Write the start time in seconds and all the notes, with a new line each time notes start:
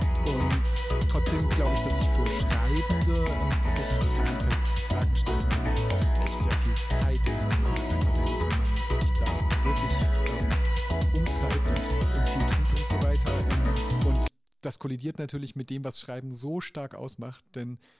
Already playing: E2 B4 B5
0.01 F#3 B3 D#4 E4 G#4, kick, closed hi-hat, tambourine, shaker
0.15 closed hi-hat
0.26 open hi-hat, tambourine, shaker
0.40 E2 F#3 B3 D#4 E4 G#4, tambourine, shaker
0.51 kick, clap, closed hi-hat, tambourine, shaker
0.64 open hi-hat, tambourine
0.76 muted fingered electric bass stroke, open hi-hat, tambourine, shaker
0.90 B1 F#3 B3 D#4 E4 G#4, closed hi-hat, tambourine, shaker
1.01 kick, closed hi-hat, tambourine, shaker
1.15 E2, closed hi-hat, shaker
1.26 E2 F#3 B3 D#4 E4 G#4, open hi-hat, tambourine, shaker
1.40 E2, kick, shaker
1.51 kick, clap, closed hi-hat, tambourine, shaker
1.65 A3 B3 C#4 E4 B4
1.76 A1, open hi-hat, tambourine, shaker
1.90 C#2, closed hi-hat, tambourine, shaker
2.01 A3 B3 C#4 E4 G#4, kick, closed hi-hat, tambourine, shaker
2.15 closed hi-hat
2.26 finger snap, open hi-hat, tambourine, shaker
2.40 A1 A3 B3 C#4 E4 G#4, kick, tambourine, shaker
2.51 kick, clap, closed hi-hat, tambourine, shaker
2.65 closed hi-hat, tambourine
2.76 muted fingered electric bass stroke, open hi-hat, tambourine, shaker
2.90 E2 A3 B3 C#4 E4 G#4, closed hi-hat, tambourine, shaker
3.01 kick, closed hi-hat, tambourine, shaker
3.15 closed hi-hat, shaker
3.26 C#2 A3 B3 C#4 E4 G#4, finger snap, open hi-hat, tambourine, shaker
3.40 C#2, tambourine, shaker
3.51 kick, clap, closed hi-hat, tambourine, shaker
3.64 E2 A3 B3 C#4 D#4 A4
3.76 finger snap, muted fingered electric bass stroke, open hi-hat, tambourine, shaker
3.90 B1, closed hi-hat, tambourine, shaker
4.01 A3 B3 C#4 D#4 F#4, kick, closed hi-hat, tambourine, shaker
4.14 closed hi-hat, tambourine, shaker
4.26 finger snap, clap, open hi-hat, tambourine, shaker
4.40 B1 A3 B3 C#4 D#4 F#4, kick, closed hi-hat, tambourine, shaker
4.51 kick, clap, closed hi-hat, tambourine, shaker
4.65 open hi-hat, tambourine, shaker
4.76 muted fingered electric bass stroke, open hi-hat, tambourine, shaker
4.90 F#2 A3 B3 C#4 D#4 F#4, closed hi-hat, tambourine, shaker
5.01 kick, closed hi-hat, tambourine, shaker
5.15 B1, closed hi-hat, tambourine, shaker
5.26 B1 A3 B3 C#4 D#4 F#4, open hi-hat, tambourine, shaker
5.40 B1, kick, closed hi-hat, tambourine, shaker
5.51 kick, clap, closed hi-hat, tambourine, shaker
5.65 B2 A3 B3 C#4 D#4 A4, shaker
5.76 A2, open hi-hat, tambourine, shaker
5.90 F#2, finger snap, closed hi-hat, tambourine, shaker
6.01 F#3 B3 D#4 E4 G#4 B4 B5, kick, closed hi-hat, tambourine, shaker
6.15 closed hi-hat
6.26 finger snap, open hi-hat, tambourine, shaker
6.40 E2 F#3 B3 D#4 E4 G#4, kick, tambourine, shaker
6.51 kick, clap, closed hi-hat, tambourine, shaker
6.65 closed hi-hat, tambourine
6.76 muted fingered electric bass stroke, open hi-hat, tambourine, shaker
6.90 B1 F#3 B3 D#4 E4 G#4, closed hi-hat, tambourine, shaker
7.01 kick, closed hi-hat, tambourine, shaker
7.15 closed hi-hat, shaker
7.26 G#2 F#3 B3 D#4 E4 G#4, finger snap, open hi-hat, tambourine, shaker
7.40 G#2, tambourine, shaker
7.51 kick, clap, closed hi-hat, tambourine, shaker
7.65 B1 F#3 B3 D#4 E4 C#5
7.76 finger snap, muted fingered electric bass stroke, open hi-hat, tambourine, shaker
7.89 E2, closed hi-hat, tambourine, shaker
8.01 F#3 B3 D#4 E4 G#4, kick, closed hi-hat, tambourine, shaker
8.15 closed hi-hat
8.26 open hi-hat, tambourine, shaker
8.40 E2 F#3 B3 D#4 E4 G#4, tambourine, shaker
8.51 kick, clap, closed hi-hat, tambourine, shaker
8.65 open hi-hat, tambourine
8.76 muted fingered electric bass stroke, open hi-hat, tambourine, shaker
8.90 B1 F#3 B3 D#4 E4 G#4, closed hi-hat, tambourine, shaker
9.01 kick, closed hi-hat, tambourine, shaker
9.15 E2, closed hi-hat, shaker
9.26 E2 F#3 B3 D#4 E4 G#4, open hi-hat, tambourine, shaker
9.40 E2, kick, tambourine, shaker
9.51 kick, clap, closed hi-hat, tambourine, shaker
9.65 A3 B3 C#4 E4 B4
9.76 A1, open hi-hat, tambourine, shaker
9.90 C#2, closed hi-hat, tambourine, shaker
10.01 A3 B3 C#4 E4 G#4, kick, closed hi-hat, tambourine, shaker
10.15 closed hi-hat
10.26 finger snap, open hi-hat, tambourine, shaker
10.40 A1 A3 B3 C#4 E4 G#4, kick, tambourine, shaker
10.51 kick, clap, closed hi-hat, tambourine, shaker
10.64 closed hi-hat, tambourine
10.76 muted fingered electric bass stroke, open hi-hat, tambourine, shaker
10.89 E2 A3 B3 C#4 E4 G#4, closed hi-hat, tambourine, shaker
11.01 kick, closed hi-hat, tambourine, shaker
11.15 closed hi-hat, shaker
11.26 C#2 A3 B3 C#4 E4 G#4, finger snap, open hi-hat, tambourine, shaker
11.40 C#2, tambourine, shaker
11.51 kick, clap, closed hi-hat, tambourine, shaker
11.64 E2 A3 B3 C#4 D#4 A4
11.76 finger snap, muted fingered electric bass stroke, open hi-hat, tambourine, shaker
11.90 B1, closed hi-hat, tambourine, shaker
12.01 A3 B3 C#4 D#4 F#4, kick, closed hi-hat, tambourine, shaker
12.15 closed hi-hat, shaker
12.26 open hi-hat, tambourine, shaker
12.40 B1 A3 B3 C#4 D#4 F#4, closed hi-hat, tambourine, shaker
12.51 kick, clap, closed hi-hat, tambourine, shaker
12.65 open hi-hat, tambourine
12.76 muted fingered electric bass stroke, open hi-hat, tambourine, shaker
12.90 F#2 A3 B3 C#4 D#4 F#4, closed hi-hat, tambourine, shaker
13.01 kick, closed hi-hat, tambourine, shaker
13.15 B1, closed hi-hat, shaker
13.26 F#2 A3 B3 C#4 D#4 F#4, open hi-hat, tambourine, shaker
13.39 kick, tambourine, shaker
13.51 kick, clap, closed hi-hat, tambourine, shaker
13.65 A3 B3 C#4 D#4 A4, closed hi-hat, tambourine
13.76 muted fingered electric bass stroke, open hi-hat, tambourine, shaker
13.90 B2, closed hi-hat, tambourine, shaker
14.01 F#3 B3 D#4 E4 F#4 G#4 F#5, kick, closed hi-hat, tambourine, shaker
14.15 closed hi-hat